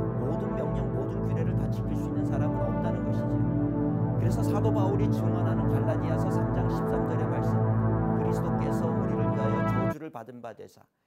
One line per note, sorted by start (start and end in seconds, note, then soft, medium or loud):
0.00 9.94 A1 medium
0.00 9.94 A2 medium
0.00 9.94 B2 medium
0.00 9.94 E3 medium
0.00 9.94 G3 medium
0.00 9.94 A3 medium
0.00 0.48 B3 medium
0.00 1.69 F#4 medium
0.00 9.94 G4 medium
0.99 8.23 D4 medium
3.69 9.72 A3 soft
7.93 9.94 E4 medium
8.71 9.94 G3 medium